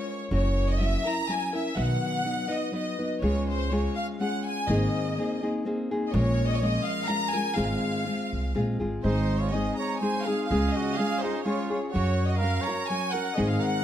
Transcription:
Already playing: nylon-string guitar G#3 C#4 F4 A#4, violin section C#5
0.31 upright bass F#1, nylon-string guitar F#3 C#4 E4 A#4, violin section C#5
0.70 violin section D#5
0.80 nylon-string guitar F#3 C#4 E4 A#4, violin section E5
1.05 nylon-string guitar C#4 E4 A#4, violin section A#5
1.28 nylon-string guitar F#3 C#4 E4 A#4, violin section G#5
1.53 nylon-string guitar C#4 E4 A#4, violin section E5
1.75 upright bass B1, nylon-string guitar B2 D#3 F#3 B3 D#4 B4, violin section F#5
2.24 nylon-string guitar F#3 B3 D#4 B4
2.48 nylon-string guitar F#3 B3 D#4 B4
2.52 violin section D#5
2.72 nylon-string guitar F#3 B3 D#4 B4
2.76 violin section D#5
2.99 nylon-string guitar F#3 B3 D#4 B4
3.22 upright bass C#2, nylon-string guitar C#3 G#3 C#4 F4 G#4, violin section C#5
3.50 violin section C5
3.71 nylon-string guitar G#3 C#4 F4 G#4, violin section C#5
3.97 violin section F5
4.20 nylon-string guitar G#3 C#4 F4 G#4, violin section F#5
4.46 violin section G#5
4.68 upright bass G#1, nylon-string guitar G#2 D#3 A#3 C4 D#4 G#4, violin section D#5
5.18 nylon-string guitar A#3 C4 D#4 G#4
5.43 nylon-string guitar A#3 C4 D#4 G#4
5.65 nylon-string guitar A#3 C4 D#4 G#4
5.91 nylon-string guitar A#3 C4 D#4 G#4
6.07 violin section D#5
6.13 upright bass A#1, nylon-string guitar A#2 F3 G#3 C#4 F4 A#4, violin section C#5
6.49 violin section D#5
6.56 violin section C#5
6.61 nylon-string guitar G#3 C#4 F4 A#4, violin section D#5
6.85 violin section F5
7.08 nylon-string guitar G#3 C#4 F4 A#4, violin section A#5
7.33 nylon-string guitar G#3 C#4 F4 A#4, violin section G#5
7.55 upright bass G#1, nylon-string guitar G#2 D#3 G#3 C4 F4 G#4, violin section F5
8.06 nylon-string guitar G#3 C4 F4 G#4
8.33 upright bass C2
8.55 upright bass A#1, nylon-string guitar G#3 C4 F4 G#4
8.80 upright bass G#1, nylon-string guitar G#3 C4 F4 G#4
9.04 upright bass G#1, nylon-string guitar G#2 D#3 G#3 C4 D#4 G#4, trumpet D#4, violin section C5
9.40 trumpet F4, violin section C#5
9.52 nylon-string guitar G#3 C4 D#4 G#4, trumpet G#4, violin section D#5
9.77 trumpet C#5, violin section A#5
10.00 nylon-string guitar G#3 C4 D#4 G#4, trumpet C5, violin section G#5
10.24 nylon-string guitar G#3 C4 D#4 G#4, trumpet G#4, violin section F5
10.47 upright bass C#2, nylon-string guitar C#3, trumpet G#4, violin section F5
10.52 nylon-string guitar G#3 C#4 F4 G#4
10.72 violin section D#5
10.77 trumpet F#4
10.96 nylon-string guitar G#3 C#4 F4, trumpet G#4, violin section F5
11.00 nylon-string guitar G#4
11.20 trumpet D#4, nylon-string guitar G#4, violin section C5
11.24 nylon-string guitar C#4 F4
11.42 nylon-string guitar G#3 C#4 G#4, trumpet F4, violin section C#5
11.47 nylon-string guitar F4
11.70 nylon-string guitar C#4 F4 G#4
11.90 nylon-string guitar F#3, trumpet F#4, violin section C#5
11.95 upright bass F#2, nylon-string guitar C#4 F#4 A#4
12.26 trumpet F#4, violin section D#5
12.37 trumpet A#4, violin section F5
12.42 nylon-string guitar F#3 C#4 F#4 A#4
12.62 trumpet C#5, violin section A#5
12.67 nylon-string guitar C#4 F#4 A#4
12.85 trumpet C#5, violin section G#5
12.90 nylon-string guitar F#3 C#4 F#4 A#4
13.12 nylon-string guitar C#4 F#4 A#4, trumpet A#4, violin section F#5
13.36 nylon-string guitar G#2 D#3 G#3 C4 D#4 G#4, upright bass G#2, trumpet G#4, violin section D#5
13.49 trumpet G#4, violin section F5
13.60 trumpet A#4, violin section F#5

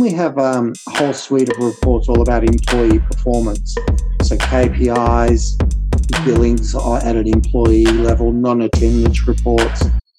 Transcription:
0.10 closed hi-hat
0.53 closed hi-hat
0.75 open hi-hat
0.96 clap, closed hi-hat
1.18 closed hi-hat
1.39 closed hi-hat
1.47 cross-stick, closed hi-hat
1.54 closed hi-hat
1.61 open hi-hat
1.83 808-style bass F1, kick, closed hi-hat
2.15 808-style bass F1, kick
2.26 closed hi-hat
2.47 808-style bass E1, kick, closed hi-hat
2.53 closed hi-hat
2.58 closed hi-hat
2.64 closed hi-hat
2.69 clap, closed hi-hat
2.91 808-style bass F1, kick, closed hi-hat
3.12 closed hi-hat
3.34 open hi-hat
3.55 closed hi-hat
3.77 cross-stick
3.88 808-style bass F1, kick
3.98 closed hi-hat
4.20 808-style bass F1, kick, open hi-hat
4.42 808-style bass C2, clap, closed hi-hat
4.63 808-style bass C2, kick, closed hi-hat
4.85 closed hi-hat
4.96 cross-stick, closed hi-hat
5.06 808-style bass F1, kick
5.28 808-style bass G1, kick, closed hi-hat
5.60 808-style bass G1, kick
5.71 closed hi-hat
5.93 808-style bass G1, kick, closed hi-hat
5.98 closed hi-hat
6.03 closed hi-hat
6.09 closed hi-hat
6.14 clap, closed hi-hat
6.36 808-style bass G1, kick, closed hi-hat
6.57 closed hi-hat
6.79 open hi-hat
7.01 closed hi-hat
7.33 808-style bass G1, kick
7.44 closed hi-hat
7.65 808-style bass G1, kick, open hi-hat
7.87 clap, closed hi-hat
8.09 808-style bass G1, kick, closed hi-hat
8.73 808-style bass A1, kick, closed hi-hat, crash
9.06 808-style bass A1, kick
9.16 closed hi-hat
9.38 closed hi-hat
9.60 clap, closed hi-hat
9.81 808-style bass A1, kick, closed hi-hat

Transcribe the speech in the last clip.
we have um, a whole suite of reports all about employee performance. So KPIs, mm-hmm. billings at an employee level, non-attendance reports,